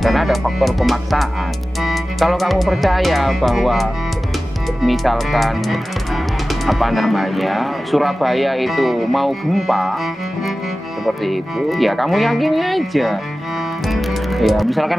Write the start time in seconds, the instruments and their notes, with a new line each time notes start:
Already playing: felt piano D3
0.00 808-style bass B1, felt piano F#3 B3, cello A3, kick, closed hi-hat
0.06 felt piano D4 F#4
0.24 cello G3
0.35 closed hi-hat
0.46 cello F#3
0.67 808-style bass B1, kick, closed hi-hat
0.78 808-style bass B1, cello E3, kick
0.89 snare, closed hi-hat
1.10 808-style bass B1, cello F#3, kick
1.21 closed hi-hat
1.32 cello F#3
1.54 closed hi-hat
1.75 cello E3, closed hi-hat
1.97 closed hi-hat
2.07 cello F#3
2.19 cello F#3, closed hi-hat
2.40 cello G3, closed hi-hat
2.51 808-style bass B1, kick, cross-stick
2.62 cello F#3, closed hi-hat
2.72 808-style bass D3
2.83 808-style bass B1, kick
3.05 808-style bass D2, cello E3, snare
3.16 closed hi-hat
3.26 808-style bass B1, cello F#3
3.42 felt piano E3 G3
3.48 808-style bass E1, cello G3, felt piano B3 E4, kick, closed hi-hat
3.54 felt piano G4
3.70 cello F#3
3.80 closed hi-hat
3.92 cello E3
4.13 808-style bass E1, kick, closed hi-hat
4.23 808-style bass E2, cello D3, kick
4.34 snare, closed hi-hat
4.45 808-style bass F#1
4.56 808-style bass E1, cello E3, kick
4.67 closed hi-hat
4.77 cello E3
4.99 closed hi-hat
5.20 cello D3, closed hi-hat
5.42 closed hi-hat
5.53 808-style bass B2, cello E3
5.64 cello E3, closed hi-hat
5.75 cross-stick
5.85 cello F#3, closed hi-hat
5.93 808-style bass E1, kick, cross-stick, closed hi-hat
6.00 closed hi-hat
6.07 cello E3, closed hi-hat
6.18 808-style bass E2
6.29 808-style bass E1, cello D3, kick
6.39 snare
6.50 808-style bass E1, cello E3, snare
6.61 closed hi-hat
6.72 808-style bass E1, kick
6.88 felt piano D3 F#3
6.93 cello A3, felt piano B3 D4
6.99 felt piano F#4
7.15 cello G3
7.37 cello F#3
7.69 cello E3
8.01 cello F#3
8.23 cello F#3
8.66 cello E3
8.98 cello F#3
9.09 cello F#3
9.30 cello G3
9.52 cello F#3
9.96 cello E3
10.17 cello F#3
10.33 felt piano E3 G3
10.39 cello G3, felt piano B3 E4
10.44 felt piano G4
10.60 cello F#3
10.82 cello E3
11.14 cello D3
11.46 cello E3
11.68 cello E3
12.11 cello D3
12.44 cello E3
12.55 cello E3
12.77 cello F#3
12.98 cello E3
13.19 cello D3
13.41 cello E3
13.79 felt piano D3 F#3
13.84 808-style bass B1, cello A3, felt piano B3 D4, analog synth pad F#4 B4 D5 B5, soft synth lead B4, kick, closed hi-hat
13.90 felt piano F#4
14.06 cello G3
14.16 closed hi-hat
14.27 cello F#3
14.49 808-style bass B1, kick, closed hi-hat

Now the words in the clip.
karena ada faktor pemaksaan. Kalau kamu percaya bahwa misalkan apa namanya Surabaya itu mau gempa seperti itu ya kamu yakini aja ya misalkan